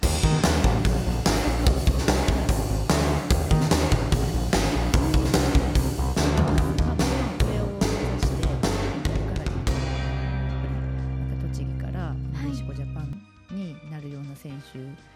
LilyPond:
<<
  \new Staff \with { instrumentName = "Picked electric bass" } { \clef bass \time 4/4 \key c \minor \tempo 4 = 146 ees,8 ees8 ees,8 a,,8 bes,,8 bes,,8 aes,,8 bes,,8 | c,8 c,8 c,8 c,8 aes,,8 aes,,8 d,4 | ees,8 ees8 ees,8 a,,8 bes,,8 bes,,8 aes,,8 bes,,8 | c,8 c,8 c,8 c,8 c,8 c,8 d,4 |
ees,8 ees,8 c,4 bes,,4 aes,,8 ces,8 | c,8 c,8 g,,4 aes,,4 f,,8 c,8~ | c,1~ | c,1 | }
  \new DrumStaff \with { instrumentName = "Drums" } \drummode { \time 4/4 <cymc bd>8 bd8 <hho sn>8 bd8 <hho bd>4 <hho sn>4 | <hho bd>8 bd16 sn16 <hho sn>8 bd8 <hho bd>4 <hho sn>16 sn8. | <hho bd>8 bd16 sn16 <hho sn>8 bd8 <hho bd>4 <hho sn>16 sn8. | <hho bd>8 bd16 sn16 <hho sn>8 bd8 <hho bd>4 sn8 toml16 tomfh16 |
<hho bd>8 bd8 <hho sn>4 <hho bd>4 <hho sn>4 | <hho bd>8 bd8 <hho sn>4 bd16 bd8 bd16 bd8 <cymc bd>8 | r4 r4 r4 r4 | r4 r4 r4 r4 | }
>>